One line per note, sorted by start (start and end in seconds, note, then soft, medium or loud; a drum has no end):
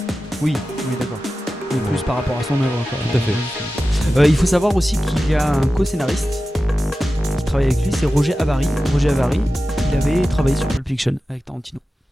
0.00 1.93 G#3 medium
0.00 1.94 A#4 medium
0.00 1.93 D#5 medium
0.00 1.94 G5 medium
0.00 riser medium
0.09 kick loud
0.09 snare medium
0.09 closed hi-hat medium
0.09 ride medium
0.23 snare soft
0.32 kick medium
0.32 snare medium
0.32 open hi-hat loud
0.32 ride medium
0.46 closed hi-hat soft
0.46 ride soft
0.55 0.69 A#3 medium
0.55 0.69 D#4 medium
0.55 0.69 G#4 medium
0.55 kick loud
0.55 snare medium
0.55 snare loud
0.55 closed hi-hat medium
0.55 open hi-hat medium
0.69 0.75 G4 medium
0.69 closed hi-hat soft
0.78 1.00 A#3 medium
0.78 1.00 D#4 medium
0.78 0.87 G4 medium
0.78 1.00 G#4 medium
0.78 snare medium
0.78 open hi-hat loud
0.78 ride medium
0.92 closed hi-hat soft
1.01 kick loud
1.01 snare medium
1.01 closed hi-hat medium
1.01 ride medium
1.15 closed hi-hat soft
1.24 snare medium
1.24 open hi-hat loud
1.24 ride medium
1.38 closed hi-hat soft
1.47 1.61 A#3 medium
1.47 1.61 D#4 medium
1.47 1.61 G#4 medium
1.47 kick loud
1.47 snare loud
1.47 snare medium
1.47 closed hi-hat medium
1.47 ride medium
1.61 1.67 G4 medium
1.70 1.92 A#3 medium
1.70 1.92 D#4 medium
1.70 1.79 G4 medium
1.70 1.92 G#4 medium
1.70 snare medium
1.70 open hi-hat medium
1.70 ride medium
1.85 closed hi-hat soft
1.93 2.07 A#3 medium
1.93 2.07 D#4 medium
1.93 2.07 G#4 loud
2.17 2.38 A#3 medium
2.17 2.38 D#4 medium
2.17 2.38 G#4 medium
2.40 2.53 A#3 medium
2.40 2.53 D#4 medium
2.40 2.53 G#4 loud
2.63 2.84 A#3 medium
2.63 2.84 D#4 medium
2.63 2.84 G#4 medium
2.86 2.99 A#3 medium
2.86 2.99 D#4 medium
2.86 2.99 G#4 loud
3.09 3.22 A#3 medium
3.09 3.22 D#4 medium
3.09 3.22 G#4 loud
3.32 3.45 A#3 medium
3.32 3.45 D#4 medium
3.32 3.45 G#4 loud
3.55 3.69 A#3 medium
3.55 3.69 D#4 medium
3.55 3.69 G#4 loud
3.78 4.00 G#1 loud
3.78 10.77 A#4 medium
3.78 kick loud
3.78 closed hi-hat medium
3.78 crash loud
3.78 ride medium
3.78 impact medium
3.78 shaker soft
3.92 snare soft
3.92 shaker soft
4.01 4.23 A#1 loud
4.01 kick medium
4.01 open hi-hat loud
4.01 ride medium
4.01 shaker medium
4.15 closed hi-hat medium
4.15 ride soft
4.15 shaker soft
4.24 10.77 D#5 medium
4.24 kick loud
4.24 snare loud
4.24 closed hi-hat medium
4.24 open hi-hat medium
4.24 shaker soft
4.30 10.77 G5 medium
4.38 4.44 G4 medium
4.38 shaker soft
4.47 4.56 G4 medium
4.47 open hi-hat medium
4.47 ride medium
4.47 shaker medium
4.62 closed hi-hat medium
4.62 shaker soft
4.70 kick loud
4.70 closed hi-hat medium
4.70 ride medium
4.70 shaker soft
4.85 shaker soft
4.93 5.38 G#1 medium
4.93 open hi-hat loud
4.93 ride medium
4.93 shaker medium
5.08 cross-stick medium
5.08 closed hi-hat medium
5.08 shaker soft
5.16 kick loud
5.16 snare loud
5.16 closed hi-hat medium
5.16 ride medium
5.16 shaker soft
5.31 shaker soft
5.39 5.75 A#1 medium
5.39 cross-stick medium
5.39 open hi-hat medium
5.39 ride medium
5.39 shaker medium
5.47 closed hi-hat medium
5.54 5.72 G#4 medium
5.54 closed hi-hat medium
5.54 shaker soft
5.63 kick loud
5.63 closed hi-hat medium
5.63 ride medium
5.63 shaker soft
5.77 5.84 A#1 medium
5.77 ride soft
5.77 shaker soft
5.86 open hi-hat loud
5.86 ride medium
5.86 shaker medium
5.99 cross-stick medium
5.99 snare soft
5.99 closed hi-hat medium
5.99 shaker soft
6.08 kick loud
6.08 snare loud
6.08 closed hi-hat medium
6.08 ride medium
6.08 shaker soft
6.10 snare loud
6.23 6.69 G#4 medium
6.23 shaker soft
6.32 open hi-hat loud
6.32 ride medium
6.32 shaker medium
6.46 closed hi-hat medium
6.46 shaker soft
6.55 6.90 G#1 loud
6.55 kick loud
6.55 snare loud
6.55 closed hi-hat medium
6.55 ride medium
6.55 shaker soft
6.69 cross-stick medium
6.69 shaker soft
6.78 open hi-hat loud
6.78 ride medium
6.78 shaker medium
6.92 cross-stick medium
6.92 snare loud
6.92 closed hi-hat medium
6.92 ride medium
6.92 shaker soft
7.01 kick loud
7.01 snare loud
7.01 closed hi-hat medium
7.01 shaker soft
7.15 7.36 G#1 medium
7.15 ride medium
7.15 shaker soft
7.24 open hi-hat medium
7.24 ride medium
7.24 shaker medium
7.31 closed hi-hat medium
7.38 7.46 A#1 loud
7.38 closed hi-hat medium
7.38 shaker soft
7.47 7.69 G#1 loud
7.47 kick loud
7.47 closed hi-hat medium
7.47 ride medium
7.47 shaker soft
7.62 snare soft
7.62 shaker soft
7.70 7.92 A#1 loud
7.70 kick medium
7.70 open hi-hat loud
7.70 ride medium
7.70 shaker medium
7.85 closed hi-hat medium
7.85 ride soft
7.85 shaker soft
7.93 kick loud
7.93 snare loud
7.93 closed hi-hat medium
7.93 open hi-hat medium
7.93 shaker soft
8.07 8.13 G4 medium
8.07 shaker soft
8.16 8.26 G4 medium
8.16 open hi-hat loud
8.16 ride medium
8.16 shaker medium
8.31 closed hi-hat medium
8.31 shaker soft
8.40 8.49 D#4 medium
8.40 kick loud
8.40 closed hi-hat medium
8.40 ride medium
8.40 shaker soft
8.54 8.59 D#4 medium
8.54 shaker soft
8.62 9.07 G#1 medium
8.62 8.72 C#4 medium
8.62 open hi-hat loud
8.62 ride medium
8.62 shaker medium
8.77 8.83 C#4 medium
8.77 cross-stick medium
8.77 closed hi-hat medium
8.77 shaker soft
8.85 kick loud
8.85 snare loud
8.85 closed hi-hat soft
8.85 ride medium
8.85 shaker soft
9.00 shaker soft
9.09 9.44 A#1 loud
9.09 cross-stick medium
9.09 open hi-hat medium
9.09 ride medium
9.09 shaker medium
9.16 closed hi-hat medium
9.23 closed hi-hat medium
9.23 shaker soft
9.32 kick loud
9.32 closed hi-hat medium
9.32 ride loud
9.32 shaker soft
9.46 9.54 A#1 loud
9.46 ride soft
9.46 shaker soft
9.54 kick medium
9.54 open hi-hat loud
9.54 ride medium
9.54 shaker medium
9.69 cross-stick medium
9.69 snare soft
9.69 closed hi-hat medium
9.69 shaker soft
9.78 10.00 D#1 loud
9.78 kick loud
9.78 snare loud
9.78 closed hi-hat medium
9.78 ride medium
9.78 shaker soft
9.92 9.98 A#3 medium
9.92 shaker soft
10.01 10.46 G#1 loud
10.01 10.10 A#3 medium
10.01 open hi-hat loud
10.01 ride medium
10.01 shaker medium
10.15 closed hi-hat soft
10.15 shaker soft
10.23 kick loud
10.23 closed hi-hat medium
10.23 ride medium
10.23 shaker soft
10.38 cross-stick medium
10.38 shaker soft
10.47 10.69 G#1 medium
10.47 open hi-hat loud
10.47 ride medium
10.47 shaker medium
10.61 cross-stick medium
10.61 closed hi-hat medium
10.61 shaker soft
10.70 10.77 G#1 loud
10.70 kick loud
10.70 snare loud
10.70 closed hi-hat soft
10.70 ride medium
10.70 shaker soft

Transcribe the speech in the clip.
Oui, oui, d'accord. Oui, plus par rapport à son œuvre, quoi. Tout à fait. Euh, il faut savoir aussi qu'il y a un co-scénariste euh, qui travaille avec lui, c'est Roger Avary. Roger Avary, il avait travaillé sur Pulp Fiction avec Tarantino.